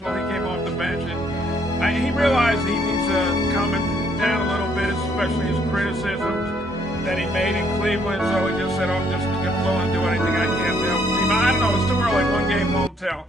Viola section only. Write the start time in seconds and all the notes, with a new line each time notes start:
0.05 B3 G#4
1.09 C#4 E4
1.64 B3
2.20 G#3 E4
3.22 G#3
3.73 A3
4.23 B3 F#4
5.24 G#3 B4
5.72 F#3
6.21 G#3
6.72 C#4
7.22 B3 B4
7.72 G#4
8.21 A3 A4
8.68 C#4
10.20 B3 F#4
11.16 A3 F#4
11.65 B3
12.13 C#4 G#4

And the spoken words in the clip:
Well, he came off the bench, and I, he realized he needs to calm it down a little bit, especially his criticisms that he made in Cleveland. So he just said, oh, I'm just willing to do anything I can to help the team. I don't know. It's too early. One game won't tell.